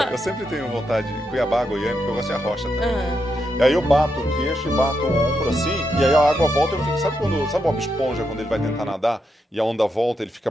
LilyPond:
<<
  \new Staff \with { instrumentName = "Violin section" } { \time 3/4 \key g \major \tempo 4 = 142 a''4 fis''4 a''4 | g''8. a''16 b''4 d'''8. c'''16 | b''4 g''4 b''4 | \key d \minor a''8. bes''16 c'''4 d'''8. c'''16 |
cis'''8. d'''16 e'''4 f'''8. e'''16 | d'''8. c'''16 bes''8. a''16 a''8. g''16 | g''4 f''4 r4 | }
  \new Staff \with { instrumentName = "Viola section" } { \time 3/4 \key g \major e''4 d''4 c''4 | b'4 d''4 b'4~ | b'2. | \key d \minor d''4 a'2~ |
a'4 cis''4 cis''4 | d''4 e''4 d''4 | a'2 d'8. ees'16 | }
  \new Staff \with { instrumentName = "Violin section" } { \time 3/4 \key g \major a'4 fis'4 a'4 | g'8. a'16 b'4 d''8. c''16 | b'4 g'4 b'4 | \key d \minor a'8. bes'16 c''4 d''8. c''16 |
cis''8. d''16 e''4 f''8. e''16 | d''8. c''16 bes'8. a'16 a'8. g'16 | g'4 f'4 r4 | }
  \new Staff \with { instrumentName = "Cello section" } { \clef bass \time 3/4 \key g \major << { a,2. | g,2. | b,2. | \key d \minor d4 d4 d4 |
e,4 e,4 e,4 | d,4 d,4 g,4 | a,4 r4 d8. ees16 | } \\ { r2. | r2. | r2. | r2. |
r2. | r2. | r4 d8 bes,8 a,8 cis8 | } >> }
  \new Staff \with { instrumentName = "Double bass section" } { \clef bass \time 3/4 \key g \major a,,2. | g,,2. | b,,2. | \key d \minor d,4 d,4 d,4 |
e,,4 e,,4 e,,4 | d,4 d,4 g,,4 | a,,4 a,,4 a,,4 | }
>>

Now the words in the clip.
Eu sempre tenho vontade. Cuiabá, Goiânia, porque eu gosto de arrocha também. Aham. E aí eu bato o queixo e bato o ombro assim, e aí a água volta. Eu fico... Sabe quando. Sabe o Bob Esponja quando ele vai tentar nadar e a onda volta, ele fica